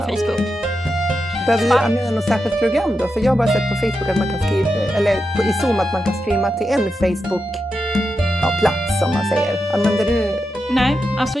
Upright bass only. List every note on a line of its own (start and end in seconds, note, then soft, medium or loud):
0.00 0.55 F2 medium
0.62 1.29 F2 medium
1.33 2.45 G2 medium
2.51 3.18 D2 medium
3.22 4.34 C2 medium
4.40 5.07 G2 loud
5.12 6.23 F2 medium
6.29 6.96 F2 medium
7.00 8.12 D2 medium
8.18 8.85 F2 loud
8.88 10.01 G2 medium
10.07 10.74 D2 loud
10.78 11.20 C2 medium
11.25 11.34 C2 medium